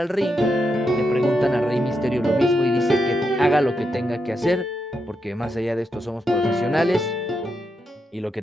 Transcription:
0.21 0.37 D4 medium
0.38 0.86 D2 medium
0.38 4.43 D3 soft
0.38 0.73 A3 soft
0.38 0.87 F4 medium
0.42 1.22 C4 soft
0.74 1.74 A3 soft
0.87 1.37 D2 medium
0.87 1.73 F#4 loud
1.23 2.23 D4 medium
1.41 1.88 D2 medium
1.76 2.40 A3 soft
1.91 2.24 E2 medium
2.24 2.41 F#2 medium
2.24 2.41 D4 medium
2.41 2.88 G2 medium
2.41 3.21 F4 medium
2.77 3.76 B3 soft
2.90 3.39 G2 medium
2.90 3.75 G4 loud
3.22 3.46 F#4 medium
3.42 3.89 G2 medium
3.42 4.40 F4 medium
3.77 4.41 B3 soft
3.93 4.39 G2 medium
4.42 4.89 D2 medium
4.42 6.48 A4 soft
4.93 5.39 D2 medium
5.43 5.90 D2 medium
5.92 6.39 D2 medium
6.27 6.77 F4 medium
6.43 6.90 A2 medium
6.43 8.38 E3 soft
6.43 8.38 G3 soft
6.78 6.94 G4 medium
6.94 7.41 A2 medium
6.94 7.44 A4 loud
7.29 7.38 F4 medium
7.43 7.90 A2 medium
7.43 8.38 G4 medium
7.78 7.86 B3 soft
7.86 8.38 C#4 soft
7.95 8.38 A2 medium

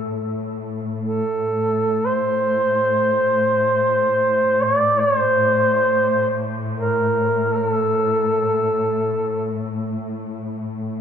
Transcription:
0.00 0.26 A2 soft
0.27 11.01 A2 soft
1.05 2.07 A4 medium
2.06 4.65 C5 medium
4.63 5.01 D5 medium
5.00 5.18 C#5 medium
5.18 6.47 C5 medium
6.78 7.55 A#4 medium
7.55 7.68 A#4 medium
7.68 9.55 A4 medium

